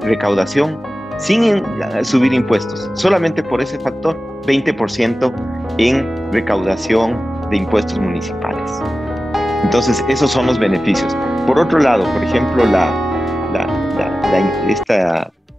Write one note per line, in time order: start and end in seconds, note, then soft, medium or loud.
0.02 1.64 G#2 medium
0.02 0.86 D#5 medium
0.19 0.40 D#4 soft
0.33 0.54 C4 soft
0.46 0.89 G#3 soft
0.74 0.95 D#4 soft
0.84 1.08 C4 soft
0.84 1.12 C#5 medium
1.01 1.21 G#3 soft
1.11 1.35 D#3 soft
1.11 1.66 D#5 medium
1.27 1.48 D#4 soft
1.41 1.62 C4 soft
1.55 1.68 G#3 soft
1.64 2.21 A2 medium
1.64 2.21 C#5 medium
1.82 2.03 F#4 soft
1.96 2.17 C#4 soft
2.09 2.23 A3 soft
2.21 2.80 G#2 medium
2.21 2.36 B4 medium
2.36 2.60 G#4 soft
2.36 2.51 A4 medium
2.50 2.76 E4 soft
2.50 2.81 B4 medium
2.66 2.81 C#4 soft
2.79 3.44 G#2 medium
2.79 3.43 C5 medium
2.98 3.23 G#4 soft
3.13 3.39 F#4 soft
3.30 3.46 G#3 soft
3.44 5.34 C#2 soft
3.44 4.10 C5 medium
3.63 3.89 G#4 soft
3.79 4.05 E4 soft
3.96 4.47 G#3 soft
4.10 5.06 C#5 medium
4.29 4.54 G#4 soft
4.45 4.69 E4 soft
4.61 4.85 G#3 soft
4.75 5.00 G#2 soft
4.91 5.16 G#4 soft
5.04 5.36 B3 medium
5.04 5.31 E4 soft
5.22 5.37 G#3 soft
5.34 5.66 E1 soft
5.34 5.66 E2 medium
5.34 5.66 C#4 medium
5.64 5.95 B3 medium
5.64 5.93 G#4 soft
5.64 5.94 B4 soft
5.64 5.94 E5 soft
5.94 6.54 E4 medium
5.94 6.23 G#4 soft
5.94 6.23 B4 soft
5.94 6.23 E5 medium
6.25 6.52 G#4 soft
6.25 6.53 B4 soft
6.25 6.53 E5 soft
6.53 7.13 D#4 medium
6.53 6.82 G#4 soft
6.53 6.82 B4 soft
6.53 6.83 E5 soft
6.84 7.10 G#4 soft
6.84 7.11 B4 soft
6.84 7.11 E5 soft
7.11 7.41 E1 medium
7.11 7.41 E2 medium
7.11 7.70 C#4 medium
7.42 7.68 A4 soft
7.42 7.68 C#5 soft
7.42 7.68 F#5 soft
7.67 7.98 B3 medium
7.67 7.96 A4 soft
7.67 7.96 C#5 soft
7.67 7.96 F#5 medium
7.96 8.54 A3 medium
7.96 8.24 A4 soft
7.96 8.24 C#5 soft
7.96 8.25 F#5 medium
8.29 8.54 A4 soft
8.29 8.54 C#5 soft
8.29 8.54 F#5 soft
8.53 8.82 C#4 medium
8.53 8.80 A4 medium
8.53 8.81 C#5 medium
8.53 8.81 F#5 medium
8.81 9.09 D#1 medium
8.81 9.10 D#2 medium
8.81 9.06 D#4 medium
9.07 9.35 D#4 medium
9.07 9.34 B4 soft
9.07 9.34 F#5 medium
9.34 9.90 G#4 loud
9.34 9.61 B4 medium
9.34 9.61 F#5 medium
9.64 9.88 B4 medium
9.64 9.88 F#5 medium
9.88 10.43 F#4 medium
9.88 10.15 B4 medium
9.88 10.15 F#5 medium
10.18 10.42 B4 medium
10.18 10.43 F#5 medium
10.42 10.70 E1 medium
10.42 10.71 E2 medium
10.42 10.97 E4 loud
10.71 10.95 G#4 soft
10.71 10.95 B4 medium
10.71 10.96 G#5 medium
10.94 11.23 C#4 loud
10.94 11.22 G#4 medium
10.94 11.22 B4 medium
10.94 11.22 G#5 medium
11.21 11.77 B3 medium
11.21 11.49 G#4 medium
11.21 11.49 B4 medium
11.25 11.50 G#5 medium
11.52 11.76 G#4 medium
11.52 11.77 B4 medium
11.52 11.77 G#5 medium
11.80 12.04 G#4 medium
11.80 12.04 B4 medium
11.80 12.04 G#5 medium
12.05 12.33 E1 medium
12.05 12.33 E2 medium
12.05 12.33 D#4 loud
12.32 12.60 C#4 medium
12.32 12.58 G#4 medium
12.32 12.59 C#5 medium
12.32 12.58 G#5 medium
12.59 13.15 F#4 loud
12.59 12.86 G#4 medium
12.59 12.86 C#5 medium
12.59 12.86 G#5 medium
12.88 13.13 G#4 medium
12.88 13.13 C#5 medium
12.88 13.13 G#5 medium
13.12 13.70 E4 medium
13.12 13.40 G#4 medium
13.12 13.40 C#5 medium
13.12 13.41 G#5 medium
13.43 13.69 G#4 medium
13.43 13.69 C#5 medium
13.43 13.69 G#5 medium
13.68 13.97 F#1 medium
13.68 13.98 F#2 medium
13.68 13.98 D#4 loud
13.96 14.26 C#4 medium
13.96 14.24 F#4 medium
13.96 14.24 C#5 medium
13.96 14.24 A5 medium
14.24 14.51 F#4 medium
14.24 14.81 G#4 loud
14.24 14.52 C#5 medium
14.24 14.52 A5 medium
14.55 14.79 F#4 medium
14.55 14.80 C#5 medium
14.55 14.80 A5 medium
14.80 14.84 F#4 medium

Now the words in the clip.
recaudación sin eh, subir impuestos? Solamente por ese factor, 20% en recaudación de impuestos municipales. Entonces, esos son los beneficios. Por otro lado, por ejemplo, la, esta